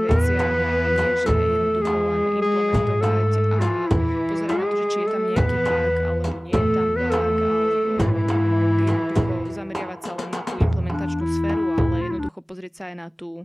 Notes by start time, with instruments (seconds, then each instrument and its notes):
0.08 upright bass E2, cello section B3, clarinet B4, riq, frame drum, darbuka dum
0.39 riq, darbuka tek, frame drum
0.98 riq, darbuka tek, frame drum
1.26 upright bass E2, cello section A3, clarinet A4, riq, frame drum, darbuka dum
1.82 clarinet G#4, riq, frame drum
1.86 cello section A3, darbuka tek
1.98 cello section G#3
2.16 darbuka ka
2.42 cello section G#3, clarinet G#4, riq
2.73 upright bass G#2, riq, frame drum, darbuka dum
3.01 cello section A3, clarinet A4, riq, darbuka tek, frame drum
3.59 cello section F3, clarinet F4, riq, darbuka tek, frame drum
3.87 cello section E3, clarinet E4, riq, frame drum, darbuka dum
3.92 upright bass E2
4.49 cello section G#3, clarinet G#4, riq, darbuka tek, frame drum
4.78 darbuka ka
5.07 cello section A3, clarinet A4, riq
5.36 upright bass E2, cello section B3, clarinet B4, riq, darbuka dum, frame drum
5.65 riq, darbuka tek, frame drum
6.24 riq, darbuka tek, frame drum
6.53 upright bass E2, cello section A3, clarinet A4, riq, darbuka dum, frame drum
6.96 cello section B3, clarinet B4
7.10 clarinet A4, riq, darbuka tek, frame drum
7.15 cello section A3
7.43 darbuka ka
7.71 riq
7.99 upright bass G#2, cello section E3, clarinet E4, riq, frame drum, darbuka dum
8.08 clarinet E4 F4
8.15 cello section E3
8.28 riq, darbuka tek, frame drum
8.87 riq, darbuka tek, frame drum
9.15 upright bass E2, riq, darbuka dum, frame drum
9.45 riq, darbuka ka
9.75 riq, darbuka tek, frame drum
10.04 riq, darbuka tek
10.18 riq, darbuka ka
10.33 riq, darbuka tek
10.47 riq, darbuka ka
10.60 upright bass E2, darbuka dum, frame drum
10.90 clarinet D4, darbuka tek, frame drum
11.21 clarinet E4
11.49 darbuka tek, frame drum
11.78 upright bass D2, frame drum, darbuka dum
12.02 clarinet F4
12.08 clarinet E4, darbuka ka
12.20 clarinet D4